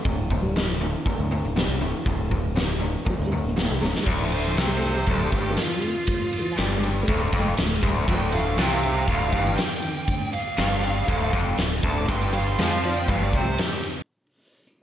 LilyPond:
<<
  \new Staff \with { instrumentName = "Lead electric guitar" } { \time 4/4 \key d \minor \tempo 4 = 120 r1 | r1 | r8 c''4. a'16 g'8. f'4~ | f'4 r2. |
g''8 f''8 g''16 f''4. g''4~ g''16~ | g''8 f''2 r4 a''16 d'''16 | c'''16 g''16 f''16 c'''16 g''16 f''16 d''16 g''16 f''16 d''16 c''8 g'8 r8 | }
  \new Staff \with { instrumentName = "Overdriven electric guitar" } { \clef bass \time 4/4 \key d \minor <d, a,>8 <d, a,>8 <d, b,>8 <d, a,>8 <d, a,>8 <d, a,>8 <d, b,>8 <d, a,>8 | <d, a,>8 <d, a,>8 <d, b,>8 <d, a,>8 <d, a,>8 <d, a,>8 <d, b,>8 <d, a,>8 | d,4 c4 d,8 g,8 r4 | r4 g,4 d,8 f,8 d,8 d,8 |
d,4 c4 d,8 g,8 r4 | r4 g,4 d,8 f,8 d,8 d,8 | g,4 f4 g,8 c8 r4 | }
  \new Staff \with { instrumentName = "Fingered electric bass" } { \clef bass \time 4/4 \key d \minor d,,2 r16 d,8 d,,8 c,16 d,,16 r16 | d,,2 r16 d,8 d,,8 c,16 d,,16 r16 | d,,4 c,4 d,,8 g,,8 r4 | r4 g,,4 d,,8 f,,8 d,,8 d,,8 |
d,,4 c,4 d,,8 g,,8 r4 | r4 g,,4 d,,8 f,,8 d,,8 d,,8 | g,,4 f,4 g,,8 c,8 r4 | }
  \new DrumStaff \with { instrumentName = "Drums" } \drummode { \time 4/4 <hho bd>8 <hho bd>8 <hho sn>8 hho8 <hho bd>8 hho8 <hho sn>8 hho8 | <hho bd>8 <hho bd>8 <hho sn>8 hho8 <hho bd>8 hho8 <hho sn>8 sn16 sn16 | <cymc bd>8 cymr8 <cymr sn>8 cymr8 <bd cymr>8 <bd cymr>8 <cymr sn>8 cymr8 | <bd cymr>8 cymr8 <cymr sn>8 cymr8 <bd cymr>8 <bd cymr>8 <cymr sn>8 <bd cymr>8 |
<bd cymr>8 cymr8 <cymr sn>8 cymr8 <bd cymr>8 <bd cymr>8 <cymr sn>8 cymr8 | <bd cymr>8 cymr8 <cymr sn>8 cymr8 <bd cymr>8 <bd cymr>8 <cymr sn>8 <bd cymr>8 | <bd cymr>8 cymr8 <cymr sn>8 cymr8 <bd cymr>8 <bd cymr>8 <cymr sn>8 cymr8 | }
>>